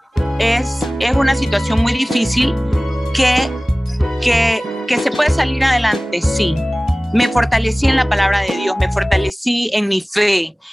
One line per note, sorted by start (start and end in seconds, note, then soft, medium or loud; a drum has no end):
0.16 1.09 C#2 medium
0.16 1.12 G#3 medium
0.16 1.11 C#4 medium
0.16 1.12 E4 medium
0.16 0.80 G#4 medium
0.16 1.13 B4 medium
0.16 0.80 G#5 medium
0.16 kick loud
0.16 closed hi-hat medium
0.50 closed hi-hat medium
0.66 closed hi-hat soft
0.80 0.98 B3 medium
0.80 0.99 E4 medium
0.80 0.99 G#4 medium
0.80 0.99 B4 medium
0.80 snare medium
0.80 closed hi-hat medium
1.12 1.42 C#2 medium
1.12 2.18 A3 medium
1.12 2.19 C#4 medium
1.12 2.19 E4 medium
1.12 2.39 B4 medium
1.12 2.20 B4 medium
1.12 2.39 B5 medium
1.12 kick medium
1.12 closed hi-hat medium
1.30 closed hi-hat soft
1.46 1.74 D#2 medium
1.46 closed hi-hat medium
1.77 1.92 C#2 medium
1.77 kick medium
1.77 closed hi-hat medium
1.92 closed hi-hat soft
2.08 2.26 A3 medium
2.08 2.26 C#4 medium
2.08 2.26 E4 medium
2.08 2.26 B4 medium
2.08 snare medium
2.08 closed hi-hat medium
2.25 2.39 B1 medium
2.40 2.70 C2 medium
2.40 2.67 A3 medium
2.40 2.67 C#4 medium
2.40 2.68 E4 medium
2.40 2.69 B4 medium
2.40 closed hi-hat medium
2.57 closed hi-hat soft
2.72 3.65 C#2 medium
2.72 3.78 G#3 medium
2.72 3.79 D#4 medium
2.72 3.79 E4 medium
2.72 3.80 B4 medium
2.72 3.67 C#5 medium
2.72 3.67 C#6 medium
2.72 kick loud
2.72 closed hi-hat medium
3.05 closed hi-hat medium
3.21 closed hi-hat soft
3.36 3.54 B3 medium
3.36 3.54 D#4 medium
3.36 3.54 G#4 medium
3.36 3.55 B4 medium
3.36 snare medium
3.36 closed hi-hat medium
3.68 4.01 B1 medium
3.68 kick medium
3.68 closed hi-hat medium
3.85 closed hi-hat soft
4.00 4.29 C#2 medium
4.00 4.80 G#3 medium
4.00 4.80 D#4 medium
4.00 4.81 F#4 medium
4.00 4.95 B4 medium
4.00 4.81 B4 medium
4.00 4.95 B5 medium
4.00 kick medium
4.33 4.47 D#2 medium
4.64 4.82 G#3 medium
4.64 4.82 D#4 medium
4.64 4.82 F#4 medium
4.64 4.82 B4 medium
4.95 5.22 G#3 medium
4.95 5.23 D#4 medium
4.95 5.24 F#4 medium
4.95 5.24 B4 medium
4.95 snare medium
5.13 snare medium
5.27 5.86 C#2 medium
5.27 6.24 G#3 medium
5.27 6.22 C#4 medium
5.27 6.23 E4 medium
5.27 6.24 B4 medium
5.27 kick loud
5.27 closed hi-hat medium
5.61 closed hi-hat medium
5.76 closed hi-hat soft
5.91 6.09 G#3 medium
5.91 6.10 C#4 medium
5.91 6.10 E4 medium
5.91 6.10 B4 medium
5.91 snare medium
5.91 closed hi-hat medium
6.22 6.82 C#2 medium
6.22 7.29 A3 medium
6.22 7.30 C#4 medium
6.22 7.31 E4 medium
6.22 7.31 B4 medium
6.22 6.40 C#5 medium
6.22 kick medium
6.22 closed hi-hat medium
6.40 6.56 D#5 medium
6.40 closed hi-hat medium
6.56 6.71 E5 medium
6.56 closed hi-hat medium
6.73 6.80 G#5 medium
6.87 7.17 E2 medium
6.87 7.48 F#5 medium
6.87 kick medium
6.87 closed hi-hat medium
7.04 closed hi-hat soft
7.20 7.37 A3 medium
7.20 7.38 C#4 medium
7.20 7.38 E4 medium
7.20 7.38 B4 medium
7.20 snare loud
7.20 closed hi-hat medium
7.36 7.50 C#2 medium
7.36 closed hi-hat soft
7.52 7.81 C2 medium
7.52 closed hi-hat medium
7.69 closed hi-hat soft
7.83 8.42 C#2 medium
7.83 8.90 G#3 medium
7.83 8.90 D#4 medium
7.83 8.91 E4 medium
7.83 7.92 A4 medium
7.83 kick loud
7.83 closed hi-hat medium
7.93 8.95 B4 medium
8.17 closed hi-hat medium
8.33 closed hi-hat soft
8.48 8.65 B3 medium
8.48 8.66 D#4 medium
8.48 8.66 G#4 medium
8.48 8.66 B4 medium
8.48 8.93 G#5 medium
8.48 snare medium
8.48 closed hi-hat medium
8.80 9.09 B1 medium
8.80 kick medium
8.80 closed hi-hat medium
8.97 9.11 E5 medium
8.97 closed hi-hat soft
9.10 9.30 C#2 medium
9.10 9.30 G#3 medium
9.10 9.30 D#4 medium
9.10 9.30 F#4 medium
9.10 9.30 B4 medium
9.10 9.30 D#5 medium
9.10 kick medium
9.10 closed hi-hat medium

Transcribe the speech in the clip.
es, es una situación muy difícil que, que, que se puede salir adelante, sí. Me fortalecí en la palabra de Dios, me fortalecí en mi fe,